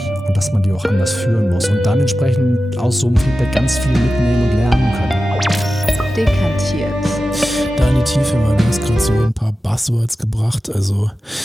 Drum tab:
RD |--------|xxxxxxxx|xxxxxxxx|
SD |--------|--o---o-|--o---o-|
BD |--------|o---o--o|o---o--o|